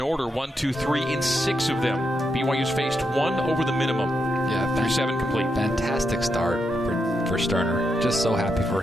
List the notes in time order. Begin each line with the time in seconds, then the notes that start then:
0.74 C3 C4 A4 C5 E5
0.94 C4 G4
1.15 F4 G4
1.36 C4 E4 G4 G5
1.58 E4 A4
1.78 C4 B4
1.98 G3 G4 C5
2.19 C4 D5
2.40 G4 E5
2.60 C4 A4 E5
2.81 E4 D5
3.02 C4 C5
3.22 C3 G4
3.43 G3 F4
3.64 E4 G4
3.84 C4 A4
4.05 E4 G4
4.25 C4 F4
4.46 G3 E4
4.66 C4 E4
4.86 F4 G4
5.06 C4 G4
5.27 D4 E4
5.48 C4 E4
5.66 A#2 A#3 F4 D5
5.89 A#3 G4
6.09 F4
6.30 A#3 C5
6.49 D4 A#4
6.70 A#3 D5
6.89 F3 E4 C5 E5
7.11 A#3 D4
7.31 F4 G4
7.51 A#3 A#4 D5
7.71 D4 C5
7.93 A#3 D5
8.13 A#2 D5 E5
8.34 F3
8.55 F4
8.74 F4 D5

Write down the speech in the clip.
order one, two, three in six of them. BYU's faced one over the minimum. Yeah, through seven complete. Fantastic start for for Sterner. Just so happy for